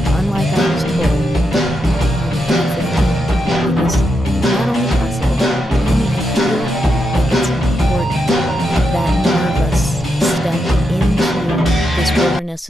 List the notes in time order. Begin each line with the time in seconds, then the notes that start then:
0.05 G1 G2 D3, kick, open hi-hat
0.36 D2 G2 D3, open hi-hat
0.41 D5 F5
0.53 D#2 G2 E3 G4 C5, snare, open hi-hat
0.73 G4 A#4
0.86 F2 G2 E3, open hi-hat
1.01 D#2 G2 F3 D4, kick, open hi-hat
1.07 G4
1.35 G2 F3, kick, open hi-hat
1.51 D#2 G2 E3, snare, open hi-hat
1.83 D2 G2 E3 A#4, kick, open hi-hat
1.88 D5
1.99 A#1 G2 D3 A#4, kick, open hi-hat
2.04 D5
2.16 A#4 D5
2.31 G1 G2 D3 D5, open hi-hat
2.36 D5 F5
2.48 D2 G2 E3 D5, snare, open hi-hat
2.53 F5
2.66 D5 F5
2.80 F2 G2 E3 D#5, open hi-hat
2.84 A#4 G5
2.90 snare
2.97 D#2 G2 F3 A#4 D5, kick, open hi-hat
3.01 G5
3.14 A#4 D#5 G5
3.28 A#1 G2 F3 D#5, kick, open hi-hat
3.33 G5
3.45 G1 G2 E3, snare
3.60 high tom
3.76 A#1 G2 E3, mid tom
3.85 floor tom
3.92 C2 C3 G3, kick, open hi-hat
4.25 G2 C3 G3, open hi-hat
4.42 A2 C3 A3, snare, open hi-hat
4.73 A#2 C3 A3, open hi-hat
4.84 snare
4.91 A2 C3 A#3, kick, open hi-hat
5.22 C3 A#3, kick, open hi-hat
5.38 A2 C3 A3, snare, open hi-hat
5.70 G2 C3 A3, kick, open hi-hat
5.74 D#4 A4 C5
5.86 D#2 C3 G3, kick, open hi-hat
5.92 D#4 G4 C5
6.07 D#4 A4 C5
6.17 C2 C3 G3, open hi-hat
6.25 C5 D5 F5
6.34 G2 C3 A3, snare, open hi-hat
6.41 C5 F5
6.56 C5 D5 F5
6.65 A#2 C3 A3, open hi-hat
6.73 D#5 G5
6.83 A2 C3 A#3, kick, open hi-hat
6.88 D#5 G5
7.02 D#5 G5
7.14 D#2 C3 A#3 A4 C5, kick, open hi-hat
7.31 C2 C3 A3, snare, open hi-hat
7.61 F1 C3 A3, kick, open hi-hat
7.79 G1 G2 D3 D5 G5, kick, open hi-hat
7.96 G5 A#5
8.10 D2 G2 D3 D#5, open hi-hat
8.15 G5
8.27 D#2 G2 E3 D5, snare, open hi-hat
8.31 G5
8.45 G5 A#5
8.58 F2 G2 E3 D#5, open hi-hat
8.64 G5
8.69 snare
8.75 D#2 G2 F3 D5, kick, open hi-hat
8.79 G5
8.92 G5
8.96 A#5
9.06 G2 F3 D#5, kick, open hi-hat
9.12 G5
9.23 D#2 G2 E3 D5, snare, open hi-hat
9.30 G5
9.55 D2 G2 E3, kick, open hi-hat
9.72 A#1 G2 D3, kick, open hi-hat
10.03 G1 G2 D3, open hi-hat
10.20 D2 G2 E3, snare, open hi-hat
10.51 F2 G2 E3, open hi-hat
10.62 snare
10.69 D#2 G2 F3, kick, open hi-hat
11.01 A#1 G2 F3, kick, open hi-hat
11.17 G1 G2 E3, snare, open hi-hat
11.48 C#2 G2 E3, high tom
11.58 floor tom
11.66 D2 D3 A3 D5 F#5, kick, open hi-hat, crash
11.83 A5 C6
11.97 A2 D3 A3 D#5 F#5, open hi-hat
12.14 A#2 D3 B3 D5 F#5, snare, open hi-hat
12.30 A5 C6